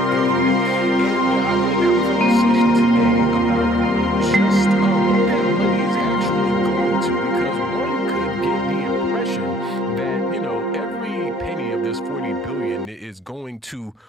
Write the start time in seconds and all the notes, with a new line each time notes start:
Already playing: C3 G3 C4 F4 A#4 C6
0.08 D#2
2.21 A#3
4.34 G3